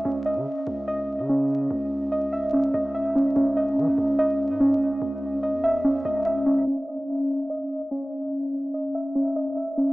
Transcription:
<<
  \new Staff \with { instrumentName = "Synth keys" } { \time 4/4 \key cis \minor \tempo 4 = 145 cis'8 dis''4. dis''4 cis'4~ | cis'4 dis''8 e''8 cis'8 dis''8 e''8 cis'8 | cis'8 dis''4. dis''4 cis'4~ | cis'4 dis''8 e''8 cis'8 dis''8 e''8 cis'8 |
cis'8 dis''4. dis''4 cis'4~ | cis'4 dis''8 e''8 cis'8 dis''8 e''8 cis'8 | }
  \new Staff \with { instrumentName = "808-style bass" } { \clef bass \time 4/4 \key cis \minor cis,8. cis16 r8 cis,4~ cis,16 cis4~ cis16 | cis,2~ cis,8 cis,4. | cis,4 e16 cis,16 cis,4~ cis,16 gis,8~ gis,32 cis,8~ cis,32 | cis,4~ cis,16 e,4~ e,16 cis,4. |
r1 | r1 | }
>>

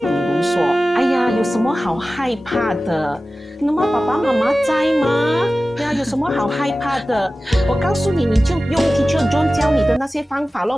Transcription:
<<
  \new Staff \with { instrumentName = "Alto saxophone" } { \time 6/8 \key ges \lydian \tempo 4. = 48 f'2~ f'8 r8 | r4. aes'8 c''16 des''16 c''8 | bes'4 r2 | r4. des''8 f''8 ees''8 | }
  \new Staff \with { instrumentName = "Upright piano" } { \time 6/8 \key ges \lydian << { r2. | r2. | r2 f''8 aes''8 | r2. | } \\ { <ges bes des' f' des''>4 r8 <ges bes des' f' des''>4 r8 | <f' aes' des''>4 r8 <ces' c' ees' ges' aes' ees''>4 r8 | <bes des' f' aes' c'' des''>4 r8 <ces' des' f' aes' des''>4 r8 | <bes des' f' ges' des''>4 r8 <a des' ees' ges' des''>4 r8 | } >> }
  \new Staff \with { instrumentName = "Upright piano" } { \clef bass \time 6/8 \key ges \lydian r2. | aes,4. aes,4. | bes,4. des4. | r2. | }
  \new Staff \with { instrumentName = "Tonewheel organ" } { \time 6/8 \key ges \lydian r2. | r2. | r2. | <ges des' bes' f''>4. <ges des' ees' a'>4. | }
  \new Staff \with { instrumentName = "Fingered electric bass" } { \clef bass \time 6/8 \key ges \lydian r2. | r2. | r2. | ges,,4. ges,,4 c,8 | }
  \new DrumStaff \with { instrumentName = "Drums" } \drummode { \time 6/8 r4. r4. | r4. r4. | r4. r4. | <hh bd>8 hh8 <hh bd>8 <hh sn>8 hh8 hh8 | }
>>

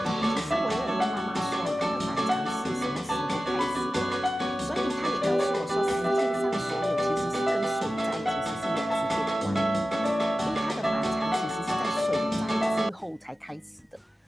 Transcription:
<<
  \new Staff \with { instrumentName = "Grand piano" } { \time 4/4 \key d \major \tempo 4 = 93 d''8. e''8. fis''4 d''4 fis''8~ | fis''8. a''8. b''4 fis''4 r8 | d''16 cis''16 b'8 g''16 e''16 e''4 d''4 e''8~ | e''8. fis''8. e''16 a''4~ a''16 r8 d''8~ |
d''8. e''8. fis''4 d''4 e''8 | }
  \new Staff \with { instrumentName = "Cavaquinho" } { \time 4/4 \key d \major <fis' a' cis'' d''>16 <a' cis'' d''>16 r16 <a' cis'' d''>16 <fis' a' cis'' d''>16 <a' cis'' d''>8 <a' cis'' d''>16 <fis' a' cis'' d''>16 <a' cis'' d''>16 r16 <a' d''>8 <a' cis'' d''>16 <fis' a' cis'' d''>16 <a' cis'' d''>16 | <d' b' cis'' d''>16 <b' cis'' d''>16 r16 <b' cis'' d''>16 <d' b' cis'' d''>16 <b' cis'' d''>8 <b' cis'' d''>16 <d' b' cis'' d''>16 <b' cis'' d''>16 r16 <b' cis'' d''>8 <b' cis'' d''>16 <d' b' cis'' d''>16 <b' cis'' d''>16 | <e' g' b' d''>16 <g' b' d''>16 r16 <g' b' d''>16 <e' g' b' d''>16 <g' b' d''>8 <g' b' d''>16 <e' g' b' d''>16 <g' b' d''>16 r16 <g' b' d''>8 <g' b' d''>16 <e' g' b' d''>16 <g' b' d''>16 | <e' a' cis'' e''>16 <a' cis'' e''>16 r16 <a' cis'' e''>16 <e' a' cis'' e''>16 <a' cis'' e''>8 <a' cis'' e''>16 <e' a' cis'' e''>16 <a' cis'' e''>16 r16 <a' cis'' e''>8 <a' cis'' e''>16 <e' a' cis'' e''>16 <a' cis'' e''>16 |
<fis' a' cis'' d''>16 <a' cis'' d''>16 r16 <a' cis'' d''>16 <fis' a' cis'' d''>16 <a' cis'' d''>8 <a' cis'' d''>16 <fis' a' cis'' d''>16 <a' cis'' d''>16 r16 <a' d''>8 <a' cis'' d''>16 <fis' a' cis'' d''>16 <a' cis'' d''>16 | }
  \new Staff \with { instrumentName = "Nylon-string guitar" } { \time 4/4 \key d \major << { <fis a>8 r16 <fis a cis'>8 <fis a cis'>8 <fis a cis'>16 <fis a cis'>8. <fis a cis'>8 <fis a cis'>8. | <b cis' fis'>8 r16 <b cis' fis'>8 <b cis' fis'>8 <b cis' fis'>16 <b cis' fis'>8. <b cis' fis'>8 <b cis' fis'>8. | <b d' g'>8 r16 <b d' g'>8 <b d' g'>8 <b d' g'>16 <b d'>8 r16 <b d' g'>8 <b d' g'>8. | <e a cis'>8 <e a cis'>8. <e a cis'>8. <e a cis'>16 r16 <e a cis'>8. <e a cis'>8. |
<fis a>8 r16 <fis a cis'>8. <fis a cis'>8 <fis a cis'>8 r16 <fis a cis'>8 <fis a cis'>8. | } \\ { d4 a,4 d4 a,4 | d4 d4 d4 d4 | e4 b,4 e4 b,4 | a,4 e4 a,4 e4 |
d4 a,4 d4 a,4 | } >> }
  \new Staff \with { instrumentName = "Upright bass" } { \clef bass \time 4/4 \key d \major d,4 d,4 a,,4 a,,4 | d,4 d,4 fis,4 d,4 | e,4 e,4 b,,4 b,,4 | a,,4 a,,4 e,8 g,8 fis,8 e,8 |
d,4 d,4 a,,4 a,,4 | }
  \new DrumStaff \with { instrumentName = "Drums" } \drummode { \time 4/4 <cymc bd>16 ss16 <hh ss>16 bd16 <hh bd ss>8 <hh ss>16 <hh bd>16 <hh bd ss>16 <hh ss>16 hh16 <hh bd ss>16 <hh bd>16 <hh ss>16 hh16 <hh bd ss>16 | <hh bd>16 <hh ss>16 <hh ss>16 bd16 <hh bd ss>16 hh16 <hh ss>16 <hh bd>16 <hh bd ss>16 <hh ss>16 hh16 <bd ss>16 <hh bd>16 <hh ss>16 hh16 <hh bd ss>16 | <hh bd>16 ss16 <hh ss>16 bd16 <hh bd ss>8 <hh ss>16 <hh bd>16 <hh bd ss>16 <hh ss>16 hh16 <hh bd ss>16 <hh bd>16 <hh ss>16 hh16 <hh bd ss>16 | <hh bd>16 <hh ss>16 <hh ss>16 bd16 <hh bd ss>16 hh16 <hh ss>16 <hh bd>16 <hh bd ss>16 <hh ss>16 hh16 <bd ss>16 <hh bd>16 <hh ss>16 hh16 <hh bd ss>16 |
<hh bd>16 ss16 <hh ss>16 bd16 <hh bd ss>8 <hh ss>16 <hh bd>16 <hh bd ss>16 <hh ss>16 hh16 <hh bd ss>16 <hh bd>16 <hh ss>16 hh16 <hh bd ss>16 | }
>>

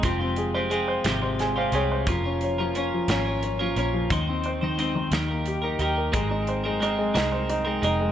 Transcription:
<<
  \new Staff \with { instrumentName = "Clean electric guitar" } { \time 6/8 \key aes \major \tempo 4. = 59 <f, f aes c' f' g'>16 <aes c' f' g'>8 <aes c' f' g'>16 <aes c' f' g'>8 <f, f aes c' f' g'>16 <aes c' f' g'>8 <aes c' f' g'>16 <aes c' f' g'>8 | <f, f bes des' f' bes'>16 <bes des' f' bes'>8 <bes des' f' bes'>16 <bes des' f' bes'>8 <f, f bes des' f' bes'>16 <bes des' f' bes'>8 <bes des' f' bes'>16 <bes des' f' bes'>8 | <ees aes c' ees' c''>16 <c' ees' c''>8 <c' ees' c''>16 <aes c' ees' c''>8 <ees ees' g' bes'>16 <ees' g' bes'>8 <ees' g' bes'>16 <ees ees' g' bes'>8 | <aes c' ees' bes'>16 <c' ees' bes'>8 <c' ees' bes'>16 <aes c' ees' bes'>8 <aes c' ees' bes'>16 <c' ees' bes'>8 <c' ees' bes'>16 <aes c' ees' bes'>8 | }
  \new Staff \with { instrumentName = "Grand piano" } { \time 6/8 \key aes \major << { r2 aes''16 f''16 des''8 | r2. | r2. | r2. | } \\ { f16 c'16 aes'16 c''16 aes'16 c''16 c16 c''16 aes'16 c''16 aes'16 c''16 | f16 des'16 des''16 f16 des'16 f16 des'16 des''16 des'16 f16 des'16 f16 | ees16 c'16 c''16 ees16 c'16 ees16 ees16 bes16 g'16 bes'16 g'16 bes'16 | aes16 ees'16 c''16 aes16 ees'16 aes16 ees'16 c''16 ees'16 aes16 ees'16 aes16 | } >> }
  \new Staff \with { instrumentName = "Fingered electric bass" } { \clef bass \time 6/8 \key aes \major f,,4. aes,,4 c,8 | f,,4. aes,,4 bes,,8 | ees,4. ees,4 ees,8 | aes,,4. c,4 f,,8 | }
  \new DrumStaff \with { instrumentName = "Drums" } \drummode { \time 6/8 <hh bd>8 hh8 hh8 <hh sn>8 <hh sn>8 hh8 | <hh bd>8 hh8 hh8 <hh sn>8 hh8 hh8 | <hh bd>8 hh8 hh8 <hh sn>8 hh8 hh8 | <hh bd>8 hh8 hh8 <hh sn>8 hh8 hh8 | }
>>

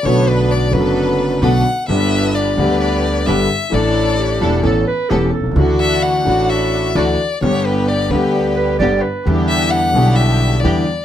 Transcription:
<<
  \new Staff \with { instrumentName = "Violin" } { \time 4/4 \key g \lydian \tempo 4 = 130 cis''8 b'8 d''8 b'4. fis''4 | e''4 d''4 d''4 e''4 | d''2 r2 | r8 e''8 fis''4 e''4 d''4 |
cis''8 b'8 d''8 b'4. r4 | r8 e''8 fis''4 e''4 d''4 | }
  \new Staff \with { instrumentName = "Clarinet" } { \time 4/4 \key g \lydian r1 | r1 | r4 g'4 a'8 b'8 g'8 a'8~ | a'16 r2. r8. |
r2 r8 b'8 d''8 b'8~ | b'16 r2. r8. | }
  \new Staff \with { instrumentName = "String section" } { \time 4/4 \key g \lydian <d' a' b'>4. <d' a' b'>4. <d' a' b'>8 r8 | <d' g' b'>4. <d' g' b'>4. <d' g' b'>8 r8 | <d' e' a'>4. <d' e' a'>8 <b cis' a'>8 r8 <b cis' a'>8 r8 | <d' e' fis'>4. <d' e' fis'>4. <d' e' fis'>8 r8 |
<b d' g'>4. <b d' g'>4. <b d' g'>8 r8 | <d' e' g'>4. <d' e' g'>4. <d' e' g'>8 r8 | }
  \new Staff \with { instrumentName = "Grand piano" } { \clef bass \time 4/4 \key g \lydian <b,, b, d a b fis'>4. <fis,, fis, d a b fis'>4. <b,, b, d a b fis'>8 r8 | <g,, g, d g b g'>4. <d, d g b g'>4. <g,, g, d g b g'>8 r8 | <a,, a, e a d' a'>4. <e,, e, e a d' a'>8 <a,, a, e b cis' a'>8 r8 <e,, e, e b cis' a'>8 r32 b,,32 c,32 cis,32 | <d, d e a d' fis'>4. <a,, a, e a d' fis'>4. <d, d e a d' fis'>8 r8 |
<g,, g, d g b g'>4. <d, d g b g'>4. <g,, g, d g b g'>8 r8 | <e, d e g b e'>4. <b,, b, d g b e'>4. <e, d e g b e'>8 r8 | }
  \new Staff \with { instrumentName = "Upright bass" } { \clef bass \time 4/4 \key g \lydian b,,4~ b,,16. r32 fis,,4~ fis,,16. r32 b,,16. r8 r32 | g,,4~ g,,16. r32 d,4~ d,16. r32 g,,16. r8 r32 | a,,4~ a,,16. r32 e,,16. r32 a,,16. r8 r32 e,,16. r16 b,,32 c,32 cis,32 | d,4~ d,16. r32 a,,4~ a,,16. r32 d,16. r8 r32 |
g,,4~ g,,16. r32 d,4~ d,16. r32 g,,16. r8 r32 | e,4~ e,16. r32 b,,4~ b,,16. r32 e,16. r8 r32 | }
>>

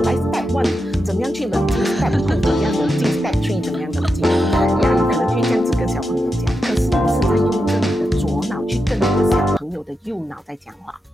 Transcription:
<<
  \new Staff \with { instrumentName = "Tine electric piano" } { \time 4/4 \key g \dorian \tempo 4 = 100 <g bes d' f' a'>4. r4 <g bes d' f' g'>4. | <f c' d' e' a'>2 r4 <g c' ees' f' a'>8 <g c' ees' f' a'>8 | <bes c' d' f' a'>2 r4. <bes c' d' f' c''>8 | <g b d' f' g' a'>2 r4 <g b d' f' a'>8 <g b d' f' a'>8 | }
  \new Staff \with { instrumentName = "Fingered electric bass" } { \clef bass \time 4/4 \key g \dorian f,,8 r16 f,8 r16 f,8 r8 d,8 r16 d,16 g,,16 a,,16 | d,8 r16 d8 r16 a,8 r8 f,8 f,8 f,,8 | bes,,8 r16 bes,8 r16 bes,,8 r8 bes,,8 r16 a,,16 c,16 d,16 | g,,8 r16 g,8 r16 d,8 r8 b,,8 g,,8 g,,8 | }
  \new DrumStaff \with { instrumentName = "Drums" } \drummode { \time 4/4 hh8 hh16 hh16 sn16 hh16 <hh bd>16 hh16 hh16 hh16 hh16 <hh bd sn>16 sn16 tommh16 toml16 tomfh16 | <cymc bd>16 hh16 hh16 <hh sn>16 sn16 hh16 <hh bd>16 hh16 hh8 hh16 <hh bd>16 sn8 <hh bd>16 hh16 | <hh bd>16 hh16 hh16 hh16 sn8 <hh bd>16 hh16 hh16 hh16 hh16 <hh bd sn>16 sn16 bd16 <hh bd>16 hh16 | <hh bd>16 hh16 hh16 <hh sn>16 sn8 <hh bd>16 hh16 hh8 hh16 <hh bd sn>16 sn16 hh16 <hh bd>16 hh16 | }
>>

